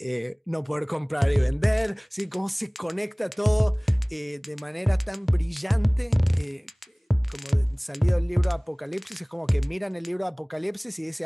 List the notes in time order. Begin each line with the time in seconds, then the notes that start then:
1.22 kick, closed hi-hat
1.36 kick
1.64 kick, closed hi-hat
1.78 closed hi-hat
1.81 closed hi-hat
1.85 closed hi-hat
1.88 closed hi-hat
2.20 closed hi-hat
2.34 closed hi-hat
2.76 closed hi-hat
2.90 closed hi-hat
3.32 closed hi-hat
3.46 kick, closed hi-hat
3.60 kick
3.88 kick, closed hi-hat
4.02 closed hi-hat
4.44 closed hi-hat
4.58 closed hi-hat
4.86 kick
5.00 closed hi-hat
5.14 closed hi-hat
5.28 kick
5.56 closed hi-hat
5.70 kick, closed hi-hat
5.84 kick
6.12 kick, closed hi-hat
6.16 kick
6.20 kick
6.23 kick, closed hi-hat
6.27 kick, closed hi-hat
6.30 kick, closed hi-hat
6.34 kick, closed hi-hat
6.37 kick, closed hi-hat
6.44 closed hi-hat
6.48 closed hi-hat
6.51 closed hi-hat
6.69 closed hi-hat
6.83 closed hi-hat
7.11 kick
7.25 closed hi-hat
7.28 closed hi-hat
7.32 closed hi-hat
7.35 closed hi-hat
7.39 closed hi-hat
7.42 closed hi-hat
7.46 closed hi-hat
7.49 kick, closed hi-hat
7.95 closed hi-hat
8.02 kick
8.09 kick
8.37 kick
8.44 closed hi-hat
8.51 closed hi-hat
8.93 closed hi-hat
8.98 closed hi-hat
9.02 closed hi-hat
9.07 closed hi-hat
9.12 closed hi-hat
9.16 closed hi-hat
9.49 kick, closed hi-hat
9.63 closed hi-hat
10.05 closed hi-hat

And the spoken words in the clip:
no poder comprar y vender, ¿sí? cómo se conecta todo de manera tan brillante, eh, como salido el libro Apocalipsis, es como que miran el libro Apocalipsis y dice,